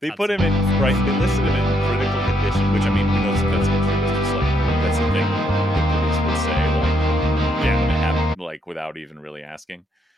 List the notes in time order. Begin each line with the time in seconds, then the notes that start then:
0.39 G1 G2 G3 B3 E4 B4 D5 G5 D6 E6
0.66 G3 E4 B4 D5
0.80 B1
0.93 G3 B3 E4 B4 D5
1.20 B1 G3 B4 D5
1.24 E4
1.46 G1 B3 E4 B4
1.51 D5
1.73 G3 E4 B4 D5
2.00 G3 B3 E4 G4 B4 D5
2.27 F#1 B3 E4 B4 D5
2.54 G1 G2 G3 B3 E4 B4 D5
2.80 G3 E4 B4 D5
2.94 F#1
3.08 G3 B3 E4 B4 D5
3.33 E1 G3 E4 B4 D5
3.60 G1 B3 E4 B4 D5
3.87 G3 E4 B4 D5
4.14 G3 B3 E4 G4 B4 D5
4.40 C#2 B3 E4 B4 D5
4.67 D#2 D#3 G3 A#3 D#4 A#4 C5 C6 D#6
4.94 A#3 D#4 A#4 C5
5.09 G2
5.20 D#3 G3 A#3 C4 D#4 A#4 C5
5.47 G2 A#3 D#4 A#4 C5
5.74 D#2 A#3 C4 D#4 A#4 C5
6.01 A#3 D#4 A#4 C5
6.28 D#3 G3 A#3 D#4 G4 A#4 C5
6.55 D2 A#3 C4 D#4 A#4 C5
6.82 D#2 D#3 G3 A#3 D#4 A#4 C5 A#5
7.09 A#3 D#4 A#4 C5
7.23 D2
7.35 D#3 G3 A#3 C4 D#4 A#4 C5
7.62 C2 A#3 D#4 A#4 C5
7.89 D#2 A#3 C4 D#4 A#4 C5
8.16 A#3 D#4 A#4 C5